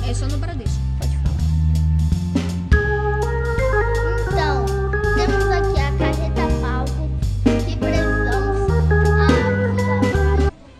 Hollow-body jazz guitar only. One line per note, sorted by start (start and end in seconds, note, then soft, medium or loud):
6.00 6.11 F3 medium
6.00 6.12 C4 medium
6.00 6.12 D#4 medium
6.00 6.12 G#4 medium
6.36 6.83 A#3 medium
6.36 6.84 D#4 medium
6.36 6.84 G4 medium
7.46 7.58 A#3 medium
7.46 7.58 D#4 medium
7.46 7.58 G4 medium
7.82 8.29 G#3 medium
7.82 8.29 C4 medium
7.82 8.29 D#4 medium
9.29 9.40 G3 medium
9.29 9.40 B3 medium
9.29 9.41 F4 medium
9.29 9.41 A#4 medium